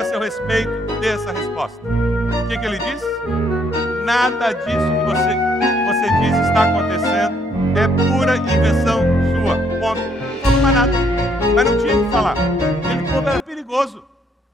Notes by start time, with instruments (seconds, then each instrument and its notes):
Already playing: clarinet C#5, flute section C#5, oboe C#5
0.27 clarinet B4, oboe B4, flute section B4
0.41 double bass section G#1, cello section G#2
0.64 flute section A#4, clarinet A#4, oboe A#4
0.88 french horn section B3 F#4, viola section D#4, violin section F#4 B5, flute section G#4, oboe G#4, clarinet G#4
1.36 french horn section B3 F#4, viola section D#4, violin section F#4 B5
1.83 double bass section A#1, cello section A#2, flute section A#4, clarinet A#4, oboe A#4
2.30 french horn section D4 F4, viola section D4, violin section F4 A#5, flute section D5, oboe D5, clarinet D5
2.54 flute section F5, clarinet F5, oboe F5
2.65 flute section D#5, oboe D#5, clarinet D#5
2.77 viola section D4, french horn section D4 F4, violin section F4 A#5, flute section D5, clarinet D5, oboe D5
3.01 flute section A#4, clarinet A#4, oboe A#4
3.24 cello section D#2, double bass section D#2, flute section G#4, clarinet G#4, oboe G#4
3.48 clarinet F#4, flute section F#4, oboe F#4
3.71 french horn section A#3 F#4, viola section D#4, violin section F#4 A#5, clarinet A#4, flute section A#4, oboe A#4
4.20 french horn section A#3 F#4, viola section D#4, violin section F#4 A#5
4.43 clarinet B4, flute section B4, oboe B4
4.55 flute section C#5, clarinet C#5, oboe C#5
4.66 cello section D#2, double bass section D#2, french horn section A#3 F#4, flute section D#5, clarinet D#5, oboe D#5
5.13 viola section C4, violin section F#4 A#5, clarinet F#5, flute section F#5, oboe F#5
5.60 viola section C4, violin section F#4 A#5, flute section G#5, clarinet G#5, oboe G#5
6.08 double bass section F1, cello section F2, french horn section A3 D#4, clarinet A5, flute section A5, oboe A5
6.32 flute section F5, oboe F5, clarinet F5
6.56 viola section C4, violin section D#4 A5
6.79 clarinet D#5, oboe D#5, flute section D#5
7.03 viola section C4, violin section D#4 A5, clarinet F5, oboe F5, flute section F5
7.50 double bass section F#1, cello section F#2, french horn section A#3 C#4
7.75 oboe G#4, clarinet G#4, flute section G#4
7.98 viola section A#3, violin section F#4 A#5, oboe A#4, clarinet A#4, flute section A#4
8.22 oboe D#5, clarinet D#5, flute section D#5
8.46 double bass section D#2, cello section D#2, french horn section C4, viola section C4, violin section F#4 A#5, oboe C#5, flute section C#5, clarinet C#5
8.95 double bass section F1, cello section F2, french horn section A3, clarinet C5, oboe C5, flute section C5
9.46 viola section C4, violin section D#4 A5
9.70 violin section F4
9.95 viola section C4, violin section A#4 A5
10.19 cello section C3, oboe C4, french horn section C4, violin section A4, flute section C5
10.43 double bass section A#1, cello section C#3, french horn section C#4, oboe C#4, viola section C#4, flute section C#5, violin section C#5 A#5, concert bass drum, crash
10.68 double bass section A#1, viola section C#4, violin section C#5 A#5
10.85 french horn section F#4
10.92 double bass section A#1, cello section F3, viola section C#4, french horn section F4, oboe F4, violin section C#5 A#5, flute section F5
11.17 double bass section A#1, viola section C#4, violin section C#5 A#5
11.39 double bass section A#1, cello section G#3, viola section C#4, french horn section G#4, oboe G#4, violin section C#5 A#5, flute section G#5
11.64 double bass section A#1, cello section A#3, viola section C#4, french horn section A#4, oboe A#4, violin section C#5 A#5, flute section A#5
11.87 double bass section C#2, cello section G#3, viola section C#4, oboe G#4, french horn section G#4, violin section C#5 A#5, flute section G#5
12.11 double bass section C#2, cello section F#3, viola section C#4, french horn section F#4, oboe F#4, violin section C#5 A#5, flute section F#5
12.35 double bass section C#2, cello section F3, viola section C#4, oboe F4, french horn section F4, violin section C#5 A#5, flute section F5
12.60 double bass section C#2, cello section D#3, viola section C#4, oboe D#4, french horn section D#4, violin section C#5 A#5, flute section D#5
12.83 double bass section C#2, cello section F3, viola section C#4, french horn section F4, oboe F4, violin section C#5 A#5, flute section F5
13.06 double bass section C#2, cello section D#3, viola section C#4, oboe D#4, french horn section D#4, violin section C#5 A#5, flute section D#5
13.29 double bass section C#2, cello section F3, viola section C#4, oboe F4, french horn section F4, violin section C#5 G#5, flute section F5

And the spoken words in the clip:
a seu respeito, dê essa resposta. O que, que ele diz? Nada disso que você, você diz está acontecendo é pura invenção sua. Ponto. Não falou mais nada. Mas não tinha que falar. Aquele povo era perigoso.